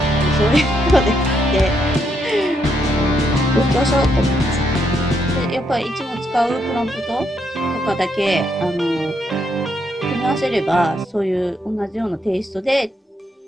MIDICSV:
0, 0, Header, 1, 6, 480
1, 0, Start_track
1, 0, Key_signature, -1, "minor"
1, 0, Tempo, 701754
1, 1809, Time_signature, 4, 2, 24, 8
1, 7560, End_track
2, 0, Start_track
2, 0, Title_t, "Lead electric guitar"
2, 0, Program_c, 0, 29
2, 0, Note_on_c, 0, 62, 78
2, 0, Note_on_c, 0, 74, 91
2, 119, Note_off_c, 0, 62, 0
2, 145, Note_off_c, 0, 74, 0
2, 148, Note_on_c, 0, 62, 70
2, 152, Note_on_c, 0, 74, 94
2, 365, Note_off_c, 0, 62, 0
2, 381, Note_on_c, 0, 65, 65
2, 384, Note_on_c, 0, 77, 74
2, 390, Note_off_c, 0, 74, 0
2, 829, Note_off_c, 0, 65, 0
2, 829, Note_off_c, 0, 77, 0
2, 864, Note_on_c, 0, 62, 69
2, 870, Note_on_c, 0, 74, 70
2, 2354, Note_off_c, 0, 74, 0
2, 2354, Note_on_c, 0, 72, 70
2, 3226, Note_off_c, 0, 62, 0
2, 3227, Note_off_c, 0, 72, 0
2, 3988, Note_on_c, 0, 67, 79
2, 4107, Note_off_c, 0, 67, 0
2, 4107, Note_on_c, 0, 69, 80
2, 4214, Note_off_c, 0, 69, 0
2, 4223, Note_on_c, 0, 69, 67
2, 4705, Note_on_c, 0, 74, 94
2, 4709, Note_off_c, 0, 69, 0
2, 5032, Note_off_c, 0, 74, 0
2, 5049, Note_on_c, 0, 72, 73
2, 5160, Note_off_c, 0, 72, 0
2, 5174, Note_on_c, 0, 72, 83
2, 5650, Note_off_c, 0, 72, 0
2, 5653, Note_on_c, 0, 74, 93
2, 5987, Note_off_c, 0, 74, 0
2, 6016, Note_on_c, 0, 70, 91
2, 6361, Note_off_c, 0, 70, 0
2, 6364, Note_on_c, 0, 72, 80
2, 6591, Note_off_c, 0, 72, 0
2, 6606, Note_on_c, 0, 70, 71
2, 6849, Note_on_c, 0, 67, 76
2, 6857, Note_off_c, 0, 70, 0
2, 7305, Note_off_c, 0, 67, 0
2, 7560, End_track
3, 0, Start_track
3, 0, Title_t, "Overdriven electric guitar"
3, 0, Program_c, 1, 29
3, 0, Note_on_c, 1, 38, 98
3, 0, Note_on_c, 1, 50, 106
3, 359, Note_off_c, 1, 38, 0
3, 362, Note_on_c, 1, 48, 90
3, 364, Note_off_c, 1, 50, 0
3, 368, Note_on_c, 1, 60, 88
3, 600, Note_off_c, 1, 48, 0
3, 603, Note_off_c, 1, 60, 0
3, 608, Note_on_c, 1, 48, 87
3, 612, Note_on_c, 1, 60, 91
3, 1073, Note_off_c, 1, 48, 0
3, 1076, Note_on_c, 1, 38, 93
3, 1081, Note_off_c, 1, 60, 0
3, 1084, Note_on_c, 1, 50, 98
3, 1316, Note_off_c, 1, 38, 0
3, 1320, Note_off_c, 1, 50, 0
3, 1802, Note_on_c, 1, 38, 104
3, 1810, Note_on_c, 1, 50, 119
3, 2273, Note_off_c, 1, 38, 0
3, 2275, Note_on_c, 1, 48, 94
3, 2278, Note_off_c, 1, 50, 0
3, 2280, Note_on_c, 1, 60, 108
3, 2514, Note_off_c, 1, 48, 0
3, 2517, Note_off_c, 1, 60, 0
3, 2524, Note_on_c, 1, 48, 85
3, 2528, Note_on_c, 1, 60, 114
3, 2998, Note_off_c, 1, 48, 0
3, 3000, Note_off_c, 1, 60, 0
3, 3009, Note_on_c, 1, 38, 92
3, 3010, Note_on_c, 1, 50, 98
3, 3240, Note_off_c, 1, 38, 0
3, 3241, Note_off_c, 1, 50, 0
3, 3246, Note_on_c, 1, 41, 88
3, 3250, Note_on_c, 1, 53, 103
3, 3719, Note_off_c, 1, 41, 0
3, 3721, Note_off_c, 1, 53, 0
3, 7560, End_track
4, 0, Start_track
4, 0, Title_t, "Clean electric guitar"
4, 0, Program_c, 2, 27
4, 3720, Note_on_c, 2, 41, 72
4, 3723, Note_on_c, 2, 48, 86
4, 3726, Note_on_c, 2, 53, 91
4, 3949, Note_off_c, 2, 41, 0
4, 3950, Note_off_c, 2, 48, 0
4, 3952, Note_off_c, 2, 53, 0
4, 3967, Note_on_c, 2, 41, 59
4, 4183, Note_off_c, 2, 41, 0
4, 4205, Note_on_c, 2, 41, 71
4, 4209, Note_on_c, 2, 48, 75
4, 4422, Note_off_c, 2, 41, 0
4, 4424, Note_off_c, 2, 48, 0
4, 4442, Note_on_c, 2, 41, 88
4, 4444, Note_on_c, 2, 48, 74
4, 4448, Note_on_c, 2, 53, 95
4, 4670, Note_off_c, 2, 41, 0
4, 4672, Note_off_c, 2, 48, 0
4, 4673, Note_off_c, 2, 53, 0
4, 4687, Note_on_c, 2, 41, 69
4, 4691, Note_on_c, 2, 48, 74
4, 4903, Note_off_c, 2, 41, 0
4, 4905, Note_off_c, 2, 48, 0
4, 4925, Note_on_c, 2, 41, 70
4, 4927, Note_on_c, 2, 48, 76
4, 5143, Note_off_c, 2, 41, 0
4, 5144, Note_off_c, 2, 48, 0
4, 5164, Note_on_c, 2, 41, 82
4, 5167, Note_on_c, 2, 48, 74
4, 5170, Note_on_c, 2, 53, 82
4, 5392, Note_off_c, 2, 41, 0
4, 5394, Note_off_c, 2, 48, 0
4, 5395, Note_off_c, 2, 53, 0
4, 5408, Note_on_c, 2, 41, 68
4, 5412, Note_on_c, 2, 48, 71
4, 5625, Note_off_c, 2, 41, 0
4, 5627, Note_off_c, 2, 48, 0
4, 5651, Note_on_c, 2, 43, 82
4, 5653, Note_on_c, 2, 50, 79
4, 5655, Note_on_c, 2, 55, 90
4, 5877, Note_off_c, 2, 43, 0
4, 5878, Note_off_c, 2, 50, 0
4, 5879, Note_off_c, 2, 55, 0
4, 5888, Note_on_c, 2, 43, 67
4, 5891, Note_on_c, 2, 50, 75
4, 6106, Note_off_c, 2, 43, 0
4, 6107, Note_off_c, 2, 50, 0
4, 6131, Note_on_c, 2, 43, 67
4, 6134, Note_on_c, 2, 50, 75
4, 6347, Note_off_c, 2, 43, 0
4, 6349, Note_off_c, 2, 50, 0
4, 6368, Note_on_c, 2, 43, 71
4, 6373, Note_on_c, 2, 50, 86
4, 6375, Note_on_c, 2, 55, 85
4, 6596, Note_off_c, 2, 43, 0
4, 6598, Note_off_c, 2, 50, 0
4, 6600, Note_off_c, 2, 55, 0
4, 6612, Note_on_c, 2, 43, 74
4, 6829, Note_off_c, 2, 43, 0
4, 6856, Note_on_c, 2, 43, 99
4, 6860, Note_on_c, 2, 50, 103
4, 6861, Note_on_c, 2, 55, 99
4, 7081, Note_off_c, 2, 43, 0
4, 7083, Note_off_c, 2, 50, 0
4, 7084, Note_off_c, 2, 55, 0
4, 7093, Note_on_c, 2, 43, 68
4, 7310, Note_off_c, 2, 43, 0
4, 7336, Note_on_c, 2, 48, 90
4, 7340, Note_on_c, 2, 55, 92
4, 7340, Note_on_c, 2, 60, 96
4, 7560, Note_off_c, 2, 48, 0
4, 7560, Note_off_c, 2, 55, 0
4, 7560, Note_off_c, 2, 60, 0
4, 7560, End_track
5, 0, Start_track
5, 0, Title_t, "Picked electric bass"
5, 0, Program_c, 3, 34
5, 0, Note_on_c, 3, 26, 103
5, 347, Note_off_c, 3, 26, 0
5, 371, Note_on_c, 3, 36, 98
5, 595, Note_off_c, 3, 36, 0
5, 612, Note_on_c, 3, 36, 96
5, 1064, Note_off_c, 3, 36, 0
5, 1089, Note_on_c, 3, 26, 89
5, 1313, Note_off_c, 3, 26, 0
5, 1806, Note_on_c, 3, 26, 102
5, 2259, Note_off_c, 3, 26, 0
5, 2282, Note_on_c, 3, 36, 104
5, 2507, Note_off_c, 3, 36, 0
5, 2520, Note_on_c, 3, 36, 105
5, 2976, Note_off_c, 3, 36, 0
5, 3002, Note_on_c, 3, 26, 91
5, 3227, Note_off_c, 3, 26, 0
5, 3238, Note_on_c, 3, 29, 86
5, 3695, Note_off_c, 3, 29, 0
5, 7560, End_track
6, 0, Start_track
6, 0, Title_t, "Drums"
6, 140, Note_on_c, 9, 49, 60
6, 208, Note_off_c, 9, 49, 0
6, 376, Note_on_c, 9, 49, 80
6, 384, Note_on_c, 9, 38, 104
6, 445, Note_off_c, 9, 49, 0
6, 453, Note_off_c, 9, 38, 0
6, 614, Note_on_c, 9, 36, 116
6, 614, Note_on_c, 9, 49, 62
6, 682, Note_off_c, 9, 36, 0
6, 682, Note_off_c, 9, 49, 0
6, 852, Note_on_c, 9, 49, 89
6, 920, Note_off_c, 9, 49, 0
6, 1091, Note_on_c, 9, 49, 61
6, 1092, Note_on_c, 9, 36, 109
6, 1159, Note_off_c, 9, 49, 0
6, 1160, Note_off_c, 9, 36, 0
6, 1329, Note_on_c, 9, 49, 87
6, 1337, Note_on_c, 9, 38, 123
6, 1397, Note_off_c, 9, 49, 0
6, 1405, Note_off_c, 9, 38, 0
6, 1568, Note_on_c, 9, 49, 64
6, 1636, Note_off_c, 9, 49, 0
6, 1811, Note_on_c, 9, 38, 66
6, 1880, Note_off_c, 9, 38, 0
6, 1935, Note_on_c, 9, 38, 50
6, 2003, Note_off_c, 9, 38, 0
6, 2177, Note_on_c, 9, 38, 67
6, 2246, Note_off_c, 9, 38, 0
6, 2295, Note_on_c, 9, 38, 75
6, 2363, Note_off_c, 9, 38, 0
6, 2537, Note_on_c, 9, 38, 90
6, 2606, Note_off_c, 9, 38, 0
6, 2656, Note_on_c, 9, 38, 74
6, 2724, Note_off_c, 9, 38, 0
6, 2767, Note_on_c, 9, 36, 110
6, 2835, Note_off_c, 9, 36, 0
6, 2893, Note_on_c, 9, 38, 83
6, 2961, Note_off_c, 9, 38, 0
6, 3011, Note_on_c, 9, 38, 98
6, 3079, Note_off_c, 9, 38, 0
6, 3252, Note_on_c, 9, 38, 113
6, 3320, Note_off_c, 9, 38, 0
6, 3375, Note_on_c, 9, 38, 95
6, 3444, Note_off_c, 9, 38, 0
6, 3495, Note_on_c, 9, 38, 118
6, 3563, Note_off_c, 9, 38, 0
6, 3613, Note_on_c, 9, 38, 94
6, 3681, Note_off_c, 9, 38, 0
6, 7560, End_track
0, 0, End_of_file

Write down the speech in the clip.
もうそういうので買って、うん、勉強しようと思ってさ。で、やっぱりいつも使うプロンプトとかだけ、あの、組み合わせれば、そういう同じようなテイストで、